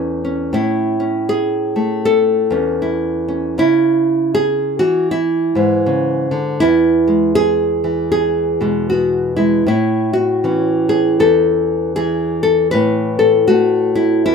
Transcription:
Already playing: E2 A3 C#4 E4
0.24 C#4
0.53 A2 E4
1.00 C#4
1.29 G#4
1.76 A3
2.05 A4
2.51 E2 C#4
2.82 E4
3.28 C#4
3.58 C#3 E4
4.35 G#4
4.79 E3 F#4
5.11 E4
5.55 G#2 E3
5.86 C#3
6.31 D3
6.60 E2 E4
7.07 G#3
7.35 G#4
7.84 E3
8.12 G#4
8.61 B2 G#3
8.90 B3 F#4
9.36 G#3 E4
9.67 A2 E4
10.13 F#4
10.44 E3 C#4
10.89 G#4
11.20 E2 A4
11.96 E3 G#4
12.43 A4
12.71 A2 B4
13.19 A4
13.48 A3 F#4
13.95 E4
14.26 E2 E4

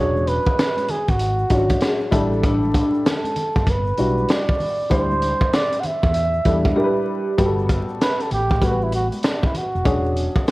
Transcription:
Already playing: E1 F#3 C#4 D4 G#4 C#5
0.17 high conga, shaker
0.27 B4, closed hi-hat, shaker
0.46 kick, shaker
0.58 snare, closed hi-hat, low conga, shaker
0.77 closed hi-hat, high conga, shaker
0.89 G#4, closed hi-hat, low conga, shaker
1.08 G#1 F#4, kick, closed hi-hat, shaker
1.20 closed hi-hat, shaker
1.39 shaker
1.50 G#1 F#3 C#4 D4 F4, kick, closed hi-hat, shaker
1.58 F#4
1.70 kick, closed hi-hat, high conga, shaker
1.81 G#4, snare, closed hi-hat, shaker
2.01 shaker
2.11 A1 G3 D4 E4 A4, kick, closed hi-hat, low conga, shaker
2.33 shaker
2.43 D4, kick, closed hi-hat, shaker
2.63 high conga, shaker
2.74 kick, closed hi-hat, shaker
2.94 shaker
3.06 A4, snare, closed hi-hat, low conga, shaker
3.24 closed hi-hat, high conga, shaker
3.36 closed hi-hat, low conga, shaker
3.56 G1, kick, shaker
3.67 B4, kick, closed hi-hat, shaker
3.86 shaker
3.97 B1 G3 D4 E4 F#4, closed hi-hat, shaker
4.17 high conga, shaker
4.28 D5, snare, closed hi-hat, shaker
4.49 kick, shaker
4.59 open hi-hat, low conga, shaker
4.80 shaker
4.90 D2 G3 D4 E4 C5, kick, closed hi-hat, shaker
5.11 high conga, shaker
5.22 closed hi-hat, high conga, shaker
5.41 kick, shaker
5.53 D5, snare, closed hi-hat, low conga, shaker
5.72 closed hi-hat, shaker
5.80 F#5, closed hi-hat, low conga, shaker
5.86 E5
6.03 E2, kick, shaker
6.14 closed hi-hat, shaker
6.33 shaker
6.45 E2 G3 D4 E4 A4, kick, closed hi-hat, shaker
6.65 kick, high conga, shaker
6.76 G3 D4 E4 G4 A#4
6.84 B4
7.38 G1 G3 B3 F#4 G4, kick, closed hi-hat, shaker
7.45 A4
7.59 shaker
7.69 kick, closed hi-hat
7.88 shaker
8.00 B4, snare, closed hi-hat, shaker
8.19 A4, closed hi-hat, shaker
8.31 A1 G4, closed hi-hat, low conga, shaker
8.51 kick, shaker
8.61 G3 B3 F#4 A4, kick, closed hi-hat, shaker
8.69 B4
8.81 E4, shaker
8.92 F#4, closed hi-hat, shaker
9.12 closed hi-hat, high conga, shaker
9.23 D4, snare, closed hi-hat, shaker
9.43 E4, kick, shaker
9.54 F#4, closed hi-hat, low conga, shaker
9.75 F1, shaker
9.84 E1 F#3 C#4 D4 G#4, kick, closed hi-hat, shaker
10.06 shaker
10.17 closed hi-hat, shaker
10.35 kick, shaker
10.47 snare, closed hi-hat, shaker

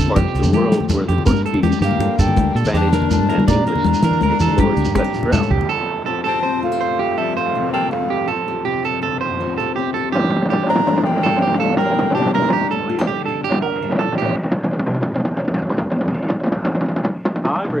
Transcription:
Already playing: F2 C3 F3 A3 C4 A4
0.00 G4
0.08 low conga
0.16 F2 G4, kick, closed hi-hat, high conga
0.34 C2 A3, closed hi-hat, shekere
0.43 F2, low conga, shekere
0.53 F3 C4 G4, closed hi-hat, high conga, shekere
0.64 low conga
0.72 A3, snare, closed hi-hat
0.80 low conga
0.89 C3 C4, muted clean electric guitar stroke, closed hi-hat, high conga, shekere
1.08 F2 G4, closed hi-hat, low conga
1.18 low conga
1.26 G2 G3 A#3 A#4, kick, closed hi-hat, high conga, shekere
1.31 D4, muted nylon-string guitar stroke
1.36 shekere
1.46 A#3 A4, closed hi-hat
1.54 low conga
1.63 E2 G3 D4 G4, closed hi-hat, high conga, low conga, shekere
1.72 shekere
1.81 G2 A#3 G4 F5, snare, closed hi-hat, low conga
1.86 A#3
1.91 low conga
1.99 G2 D3 D4, closed hi-hat, high conga
2.19 G2 G4 A4 G5, kick, closed hi-hat, shekere
2.23 A#3
2.28 low conga
2.36 D2 G2 G4, kick, closed hi-hat, high conga
2.55 A#2 A#3 A4, closed hi-hat, shekere
2.65 low conga, shekere
2.74 E2 G3 D4 G4 A5, closed hi-hat, shekere
2.83 low conga
2.93 A#3 A#4, snare, closed hi-hat
3.02 low conga
3.11 D3 D4 A5, closed hi-hat, high conga, shekere
3.20 G2
3.30 G4 A#4, closed hi-hat, low conga
3.38 G3, low conga
3.48 G2 A#2 D4 G4 D5 A#5, kick, closed hi-hat, high conga, low conga, shekere
3.67 A#3 A#4, closed hi-hat
3.75 low conga
3.85 E2 G3 D4, closed hi-hat, high conga, low conga
3.94 low conga, shekere
4.02 E3 A#3 A#4, snare, closed hi-hat, low conga
4.11 low conga, shekere
4.21 D2 D4 A#4, muted nylon-string guitar stroke, closed hi-hat, high conga
4.30 low conga
4.39 E3 G4 A4, closed hi-hat, low conga, shekere
4.48 low conga, shekere
4.58 G2 G4, kick, closed hi-hat, high conga, low conga
4.76 D2 A#3, closed hi-hat, shekere
4.85 G2, low conga, shekere
4.95 G3 C4 G4, kick, closed hi-hat, high conga
5.04 D4
5.13 A#2, snare, low conga, shekere
5.23 low conga
5.32 A2 A4, mid tom, high conga, shekere
5.43 shekere
5.50 C2 G4, floor tom, low conga
5.61 low conga
5.69 F2 A4
6.06 F3 C4 A4
6.24 G4 A4 A5
6.28 C4
6.43 C4 C5
6.63 A3 F4 F5
6.72 G4
6.81 F2 C5
6.99 G4
7.18 F3 G3 C4 A4 E5
7.36 A3 G4 C5 F5
7.55 C3 C4
7.72 A#3 G4 A4 G5
7.91 F2 A3 F5, muted clean electric guitar stroke
8.10 G4
8.28 F3 C4 A4
8.48 G4
8.65 C3 G4
8.84 G4 A4
9.02 F2 A4
9.21 C5
9.40 F3 C4
9.58 G4 A4
9.76 C3 C4 G4
9.94 G4 A4
10.12 G2 G4
10.50 G3 D4 G4
10.69 D4 G4 A#5
10.87 D3 D4
11.03 A#3 G4 G5
11.23 G2 A4
11.42 G4
11.58 G3 A3 A4 F5
11.62 D4
11.77 A#3 G4 A#4 G5
11.98 D3 D4
12.14 C4 G4 A5
12.33 G2 D4 A#4 A#5
12.53 G4
12.71 G3 D4 A4
12.89 F4
12.99 G4
13.07 D3 D4 G4
13.26 G4 A4
13.44 G2 G4
13.62 A#4
13.82 G3 D4
13.99 A#2 A4
14.18 A2 G4

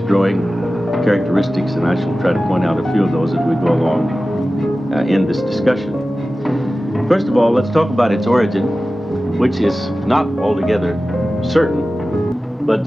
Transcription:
Already playing: A#2 A#4
0.02 A#3
0.13 D4
0.27 G#4
0.38 F3 G#4
0.50 A#3
0.62 D4 A#4
0.75 G#4
0.88 D5
1.00 A#3
1.13 D4
1.25 G#4
1.36 C3 D#5
1.49 G#3
1.61 D#4
1.74 G#4
1.85 C4
1.98 G#3
2.10 D#4
2.23 G#4
2.35 G#5
2.47 G#3
2.60 D#4
2.74 G#4
2.85 C3 F#5
2.99 G#3
3.11 D#4
3.24 G#4
3.37 C4 F5
3.50 G#3
3.61 D#4
3.74 G#4
3.86 D#5
4.01 G#3
4.13 D#4
4.26 G#4
4.38 C#3
4.52 G#3
4.63 D#4 G#4
4.75 G#4
4.89 C#4
5.01 G#3
5.13 D#4 A#4
5.27 G#4
5.37 C5
5.53 G#3
5.68 D#4
5.82 G#4
5.94 C#3 C#5
6.08 G#3
6.23 D#4
6.38 G#4
6.51 C#4
6.64 G#3
6.79 D#4
6.92 G#4
7.20 G#3
7.31 D#4 C#5
7.45 G#4
7.57 G#2 D#5
8.09 G#3 C5
8.60 C4 G#4 A#4
9.10 F#2 G#4
9.64 G#3 C#5
10.15 C#4 G#4
10.38 C#5
10.63 F2 D#5
11.13 G#3 C5
11.63 F4 G#4 A#4
12.13 F#2 G#4

